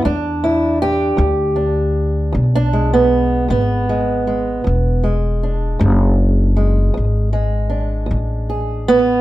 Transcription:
0.02 E2 D4
0.44 E4
0.82 G4
1.17 D2 E2
1.56 D4
2.33 B1 E2
2.55 D4
2.73 G#3
2.93 B3
3.48 G#1 E2 B3
3.89 G#3
4.27 G#3
4.64 E1 E2
5.04 G#3
5.43 D4
5.79 F#1 E2
6.57 G#3
6.94 G#1 E2
7.33 G#3
7.70 D4
8.06 E2
8.11 A1
8.50 G#4
8.88 B3

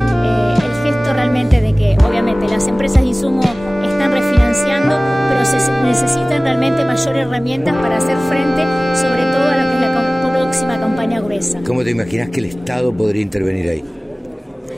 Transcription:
Already playing: A#1 A#2 A#3 D4 G4 A4 C5
0.08 closed hi-hat
0.13 F4
0.55 snare, closed hi-hat
0.60 D4
1.04 closed hi-hat
1.51 G#1, kick, closed hi-hat
1.97 G3 D4 F4, kick, closed hi-hat
2.02 A4 A#4
2.10 B4
2.48 closed hi-hat
2.94 kick, closed hi-hat
3.42 D4, snare, closed hi-hat
3.91 closed hi-hat
4.37 kick, closed hi-hat
4.83 C3 C4 D4
4.88 G4 A#4 E5
5.84 F4
6.31 E4
7.66 F3 C4
7.72 C4 D4 G4
7.79 A4

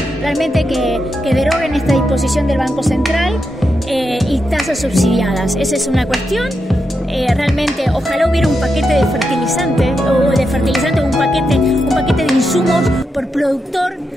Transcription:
Already playing: A1 G#2 D#3 C4 F#4 A4 E5
0.35 C5, closed hi-hat
0.55 G#1, kick
0.74 D#5, closed hi-hat
0.95 E5
1.13 C#2 G#5, closed hi-hat
1.32 C#2, kick
1.51 C2 F#5, finger snap, closed hi-hat
1.71 C2 G#5
1.86 C#3 C#4, kick, closed hi-hat
1.90 C#2 E4 B4 B5
1.96 D#5
2.28 closed hi-hat
2.67 closed hi-hat
2.86 C#2, kick
3.05 C#2, finger snap, closed hi-hat
3.43 closed hi-hat
3.62 D#2, kick
3.82 closed hi-hat
4.20 C#2, kick, closed hi-hat
4.59 B1, finger snap, closed hi-hat
4.79 B1
4.94 F#3 C#4, kick, closed hi-hat
4.98 F#1 G#4 A4
5.03 E5
5.36 closed hi-hat
5.75 closed hi-hat
5.94 E1, kick
6.13 E1, finger snap, closed hi-hat
6.51 closed hi-hat
6.70 F#1, kick
6.90 closed hi-hat
7.28 E1, kick, closed hi-hat
7.48 E1, finger snap, kick
7.67 A1, finger snap, closed hi-hat
7.86 A1, kick
8.05 E5, closed hi-hat
8.25 D2
8.40 C#3 C#4
8.44 C#2 C#3 E3 B3 E4 B4, kick, closed hi-hat, crash
8.50 E5
8.83 F#5 G#5, closed hi-hat
9.02 kick, cross-stick
9.21 G#5, finger snap, closed hi-hat
9.59 B1, closed hi-hat
9.78 B1, kick, cross-stick
9.98 C#5, closed hi-hat
10.36 C#2, kick, closed hi-hat
10.74 C#2 E5, finger snap, closed hi-hat
10.94 C#2, kick
11.12 C#3 C#4 E4 B4 F#5 G#5, closed hi-hat
11.17 D#5
11.32 A1
11.38 B5
11.48 G#1 G#2 D#3 F#3 A3 C4 E5, kick, closed hi-hat
11.52 C3 F#4 A4 E5
11.57 E5
11.90 F#5, closed hi-hat
12.09 kick, cross-stick
12.28 C5, finger snap, closed hi-hat
12.66 A1 E5, open hi-hat
12.85 A1, kick, cross-stick

